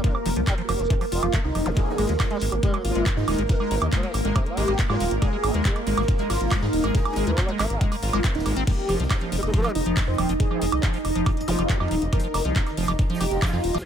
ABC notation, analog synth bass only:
X:1
M:4/4
L:1/16
Q:1/4=139
K:Fm
V:1 name="Analog synth bass" clef=bass
z2 F,,, C,, z2 F,,, F,,, z2 F,,, F,,, z C,, F,,, F,,, | z2 A,,, E,, z2 A,,, A,,, z2 A,,, A,,, z A,, E,,, A,,, | z2 A,,, E,, z2 A,,, A,,, z2 A,,, A,,, z A,, E,,, A,,, | z2 A,,, E,, z2 A,,, A,,, z2 A,,, A,,, z A,, E,,, A,,, |
z2 A,,, E,, z2 A,,, A,,, z2 A,,, A,,, z E,,, A,,, A,,, | z2 F,,, C,, z2 F,,, F,,, z2 F,,, F,,, z F,, E,,, F,,, | z2 F,,, C,, z2 F,,, F,,, z2 F,,, F,,, z F,, E,,, F,,, | z2 F,,, C,, z2 F,,, F,,, z2 F,,, F,,, z F,, E,,, F,,, |]